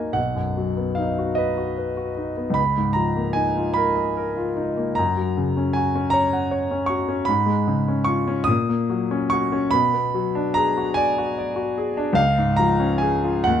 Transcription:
0.00 0.14 D#2 soft
0.00 0.20 F#3 soft
0.00 0.20 A#3 soft
0.00 0.20 D#4 soft
0.00 0.20 F#4 soft
0.00 0.20 A#4 medium
0.00 0.20 D#5 soft
0.00 0.13 F#5 medium
0.00 0.20 G#5 medium
0.13 2.52 B1 soft
0.13 0.96 F#5 medium
0.35 0.69 F#2 soft
0.57 0.90 F#3 soft
0.77 1.10 B3 soft
0.95 1.30 D#4 soft
0.95 1.37 F5 medium
1.19 1.51 F#4 soft
1.35 1.70 B4 medium
1.35 2.56 D#5 medium
1.57 1.90 F#4 soft
1.78 2.10 B4 soft
1.97 2.29 F#4 soft
2.17 2.49 D#4 soft
2.37 2.57 B3 soft
2.50 4.90 C#2 medium
2.54 2.95 B5 medium
2.77 3.09 G#2 soft
2.93 3.28 F3 soft
2.93 3.35 A#5 medium
3.16 3.48 A#3 soft
3.33 3.68 D#4 soft
3.33 3.75 G#5 medium
3.57 3.89 F4 soft
3.74 4.09 A#4 medium
3.74 4.96 B5 medium
3.96 4.29 D#5 medium
4.17 4.50 A#4 medium
4.37 4.70 F4 soft
4.56 4.89 D#4 soft
4.77 4.97 A#3 soft
4.95 7.24 F#2 medium
4.95 5.74 A#5 medium
5.17 5.48 F#3 soft
5.37 5.68 C#3 soft
5.57 5.87 C#4 soft
5.73 6.06 F#4 medium
5.73 6.12 G#5 medium
5.95 6.25 C#4 medium
6.10 6.43 C#5 medium
6.10 6.87 A#5 medium
6.33 6.63 F#5 medium
6.51 6.81 C#5 medium
6.71 7.01 C#4 soft
6.86 7.20 F#4 medium
6.86 7.27 C#6 medium
7.09 7.28 C#4 medium
7.25 8.45 G#2 medium
7.25 8.06 B5 medium
7.46 7.79 G#3 soft
7.68 8.00 C#3 medium
7.88 8.20 C#4 soft
8.04 8.40 F4 medium
8.04 8.47 C#6 medium
8.28 8.48 C#4 medium
8.44 9.68 A#2 medium
8.44 9.29 D#6 loud
8.69 9.02 A#3 medium
8.90 9.23 F#3 medium
9.11 9.44 C#4 medium
9.30 9.65 F#4 medium
9.30 9.72 C#6 loud
9.52 9.73 C#4 medium
9.71 12.14 B2 medium
9.71 10.54 B5 loud
9.94 10.26 B3 medium
10.14 10.47 F#3 medium
10.35 10.68 D4 medium
10.54 10.89 G#4 medium
10.54 10.96 A#5 loud
10.77 11.09 F#4 medium
10.94 11.29 D5 medium
10.94 11.36 G#5 loud
11.18 11.50 F#4 medium
11.38 11.70 D5 medium
11.56 11.89 F#4 medium
11.78 12.10 G#4 medium
11.97 12.17 D4 medium
12.13 13.40 C#2 medium
12.13 12.57 F5 loud
12.38 12.71 G#2 medium
12.56 12.93 F3 medium
12.56 13.00 A#5 medium
12.80 13.14 C#4 medium
12.98 13.37 G#4 medium
12.98 13.45 G#5 medium
13.24 13.47 F4 medium
13.44 13.60 D#2 medium
13.44 13.60 F#5 loud

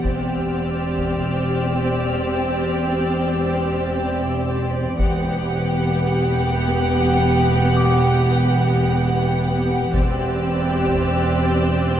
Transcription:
0.02 4.94 E1 soft
0.02 4.95 E2 soft
0.02 4.95 C4 soft
0.02 4.95 G4 soft
0.02 4.98 C5 soft
0.02 4.99 D5 soft
0.02 4.95 D5 soft
0.02 4.64 E6 soft
0.02 4.01 F6 soft
0.02 taiko soft
0.97 taiko soft
4.98 9.90 E1 medium
4.98 9.90 E2 medium
4.98 9.90 B3 medium
4.98 9.90 G4 soft
4.98 9.90 G4 medium
4.98 9.94 B4 medium
4.98 9.94 F#5 medium
4.98 9.90 F#5 medium
4.98 taiko soft
7.77 9.59 D6 medium
9.93 11.99 E1 medium
9.93 11.99 E2 medium
9.93 11.99 C4 medium
9.93 11.99 G4 soft
9.93 11.99 G4 medium
9.93 11.99 C5 medium
9.93 11.99 D5 medium
9.93 11.99 D5 soft
9.93 11.99 E6 soft
9.93 11.99 F#6 soft
9.93 taiko soft
10.87 taiko soft
11.16 11.99 G6 soft

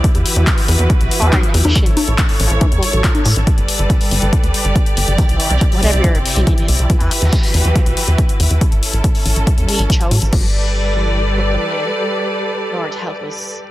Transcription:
0.00 3.43 E4 medium
0.00 1.72 G4 medium
0.04 1.74 E3 medium
0.04 1.74 F#4 medium
0.04 1.74 B4 medium
0.04 kick loud
0.04 closed hi-hat medium
0.15 0.23 E2 medium
0.15 closed hi-hat soft
0.26 open hi-hat loud
0.36 0.44 E2 medium
0.36 closed hi-hat soft
0.47 kick loud
0.47 clap loud
0.47 closed hi-hat medium
0.58 open hi-hat medium
0.68 0.76 E2 medium
0.68 open hi-hat loud
0.79 0.87 E2 medium
0.79 closed hi-hat medium
0.90 kick loud
0.90 closed hi-hat medium
1.01 1.09 B1 medium
1.01 closed hi-hat soft
1.11 open hi-hat loud
1.22 1.30 E2 medium
1.22 closed hi-hat soft
1.33 kick loud
1.33 clap loud
1.33 closed hi-hat medium
1.33 high conga medium
1.43 closed hi-hat soft
1.54 1.62 E2 medium
1.54 open hi-hat loud
1.65 1.73 E2 medium
1.65 closed hi-hat soft
1.65 high conga medium
1.75 5.15 A4 medium
1.75 3.45 C#5 medium
1.75 kick loud
1.75 closed hi-hat medium
1.86 1.94 A1 medium
1.86 closed hi-hat soft
1.97 open hi-hat loud
1.97 high conga medium
2.08 2.16 A1 medium
2.08 closed hi-hat soft
2.18 kick loud
2.18 clap loud
2.18 closed hi-hat medium
2.29 open hi-hat medium
2.40 2.48 A1 medium
2.40 open hi-hat loud
2.50 2.59 A1 medium
2.50 closed hi-hat soft
2.61 kick loud
2.61 closed hi-hat medium
2.61 high conga medium
2.72 2.80 E2 medium
2.72 closed hi-hat soft
2.83 open hi-hat loud
2.93 3.01 A1 medium
2.93 closed hi-hat soft
3.04 kick loud
3.04 clap loud
3.04 closed hi-hat medium
3.15 closed hi-hat soft
3.15 high conga medium
3.26 3.34 A2 medium
3.26 open hi-hat loud
3.36 3.44 A1 medium
3.36 closed hi-hat soft
3.47 5.17 G3 medium
3.47 6.86 G4 medium
3.47 5.17 B4 medium
3.47 6.86 D5 medium
3.47 kick loud
3.47 closed hi-hat medium
3.58 3.66 G1 medium
3.58 closed hi-hat soft
3.68 open hi-hat loud
3.79 3.87 G1 medium
3.79 closed hi-hat soft
3.90 kick loud
3.90 closed hi-hat medium
4.01 open hi-hat medium
4.11 4.19 G1 medium
4.11 open hi-hat loud
4.22 4.30 G1 medium
4.22 closed hi-hat soft
4.33 kick loud
4.33 closed hi-hat medium
4.43 4.51 D2 medium
4.43 closed hi-hat soft
4.54 open hi-hat loud
4.65 4.73 G1 medium
4.65 closed hi-hat soft
4.76 kick loud
4.76 closed hi-hat medium
4.86 closed hi-hat soft
4.97 5.05 G1 medium
4.97 open hi-hat loud
5.08 5.16 G1 medium
5.08 closed hi-hat soft
5.18 6.88 C3 medium
5.18 6.88 C4 medium
5.18 10.29 E4 medium
5.18 kick loud
5.18 closed hi-hat medium
5.29 5.37 C2 medium
5.29 closed hi-hat soft
5.40 open hi-hat loud
5.50 5.59 C2 medium
5.50 closed hi-hat soft
5.61 kick loud
5.61 closed hi-hat medium
5.72 open hi-hat medium
5.83 5.91 C2 medium
5.83 open hi-hat loud
5.93 6.01 C2 medium
5.93 closed hi-hat soft
6.04 kick loud
6.04 closed hi-hat medium
6.15 6.23 G1 medium
6.15 closed hi-hat soft
6.26 open hi-hat medium
6.36 6.44 C2 medium
6.36 closed hi-hat soft
6.47 kick loud
6.47 closed hi-hat medium
6.58 closed hi-hat medium
6.68 6.76 C2 medium
6.68 open hi-hat medium
6.79 6.87 C2 medium
6.79 closed hi-hat soft
6.90 8.60 E3 medium
6.90 8.60 F#4 medium
6.90 8.60 G4 medium
6.90 8.60 B4 medium
6.90 kick loud
6.90 closed hi-hat medium
7.01 7.09 E2 medium
7.01 closed hi-hat soft
7.11 open hi-hat loud
7.22 7.30 E2 medium
7.22 closed hi-hat medium
7.33 kick loud
7.33 closed hi-hat medium
7.43 open hi-hat medium
7.54 7.62 E2 medium
7.54 open hi-hat medium
7.65 7.73 E2 medium
7.65 closed hi-hat soft
7.76 kick loud
7.76 closed hi-hat medium
7.86 7.94 B1 medium
7.86 closed hi-hat medium
7.97 open hi-hat medium
8.08 8.16 E2 medium
8.08 closed hi-hat soft
8.18 kick loud
8.18 closed hi-hat medium
8.29 closed hi-hat medium
8.40 8.48 E2 medium
8.40 open hi-hat medium
8.51 8.59 E2 medium
8.51 closed hi-hat medium
8.61 10.31 C#4 medium
8.61 10.31 A4 medium
8.61 kick loud
8.61 closed hi-hat medium
8.72 8.80 A1 medium
8.72 closed hi-hat medium
8.83 open hi-hat loud
8.93 9.02 A1 medium
8.93 closed hi-hat medium
9.04 kick loud
9.04 closed hi-hat medium
9.15 open hi-hat medium
9.26 9.34 A1 medium
9.26 open hi-hat medium
9.36 9.44 A1 medium
9.36 closed hi-hat medium
9.47 kick loud
9.47 closed hi-hat medium
9.58 9.66 E2 medium
9.58 closed hi-hat medium
9.69 open hi-hat medium
9.79 9.87 A1 medium
9.79 closed hi-hat soft
9.90 kick loud
9.90 closed hi-hat medium
10.01 closed hi-hat medium
10.11 10.19 A2 medium
10.11 open hi-hat medium
10.22 10.30 A1 medium
10.22 closed hi-hat medium
10.33 11.57 G1 medium
10.33 13.70 G3 medium
10.33 13.70 G4 medium
10.33 13.70 A4 medium
10.33 13.70 B4 medium
10.33 13.70 D5 medium
10.33 kick loud
10.33 crash medium

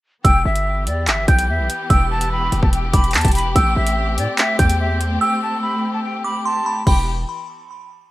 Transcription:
0.24 0.45 E1 loud
0.24 3.52 E3 medium
0.24 3.53 B3 medium
0.24 6.83 G4 loud
0.24 0.43 G5 loud
0.24 1.24 E6 loud
0.24 kick loud
0.24 closed hi-hat medium
0.45 0.88 G1 loud
0.45 0.84 E5 medium
0.56 closed hi-hat medium
0.87 1.09 E2 loud
0.87 1.05 D5 medium
0.87 closed hi-hat medium
1.07 1.27 G1 loud
1.07 1.26 E5 loud
1.07 clap loud
1.07 closed hi-hat medium
1.28 1.50 B1 loud
1.28 1.47 G5 medium
1.28 1.87 G6 medium
1.28 kick loud
1.28 closed hi-hat medium
1.39 closed hi-hat medium
1.49 1.61 E2 loud
1.49 1.68 E5 medium
1.59 1.69 B1 loud
1.70 closed hi-hat medium
1.90 2.50 E1 loud
1.90 2.09 G5 loud
1.90 2.89 E6 loud
1.90 kick loud
1.90 closed hi-hat medium
2.11 2.29 A5 medium
2.21 closed hi-hat medium
2.31 2.61 B5 loud
2.52 2.62 E1 loud
2.52 closed hi-hat medium
2.63 2.92 E1 loud
2.63 2.72 A5 medium
2.63 kick loud
2.73 2.92 G5 medium
2.73 closed hi-hat medium
2.93 3.16 E1 loud
2.93 3.12 B5 medium
2.93 3.13 D6 medium
2.93 kick loud
2.93 closed hi-hat medium
3.04 closed hi-hat medium
3.11 closed hi-hat medium
3.14 3.24 E2 loud
3.14 3.33 A5 medium
3.14 clap loud
3.14 closed hi-hat medium
3.18 closed hi-hat medium
3.21 closed hi-hat medium
3.25 3.54 E1 loud
3.25 kick medium
3.25 closed hi-hat medium
3.28 closed hi-hat soft
3.32 3.54 B5 medium
3.32 closed hi-hat medium
3.32 open hi-hat medium
3.38 closed hi-hat medium
3.56 3.76 A1 loud
3.56 6.83 A3 medium
3.56 6.83 C4 medium
3.56 3.74 G5 loud
3.56 4.55 E6 loud
3.56 kick loud
3.56 closed hi-hat medium
3.76 4.19 A1 loud
3.76 4.15 E5 medium
3.87 closed hi-hat medium
4.18 4.28 A2 loud
4.18 4.37 D5 medium
4.18 closed hi-hat medium
4.38 4.57 E5 loud
4.38 clap loud
4.38 closed hi-hat medium
4.59 5.19 E2 loud
4.59 4.78 G5 medium
4.59 5.18 G6 medium
4.59 kick loud
4.59 closed hi-hat medium
4.70 closed hi-hat medium
4.80 4.99 E5 medium
5.01 closed hi-hat medium
5.21 5.40 G5 loud
5.21 6.21 E6 loud
5.43 5.61 A5 loud
5.62 5.91 B5 medium
5.93 6.03 A5 medium
6.04 6.23 G5 medium
6.24 6.43 B5 medium
6.24 6.44 D6 medium
6.45 6.84 A5 medium
6.45 6.65 C6 medium
6.66 6.86 B5 medium
6.87 7.25 E1 loud
6.87 7.06 E3 medium
6.87 7.06 B3 medium
6.87 7.06 G4 medium
6.87 7.06 G5 medium
6.87 7.06 B5 medium
6.87 kick loud
6.87 crash medium

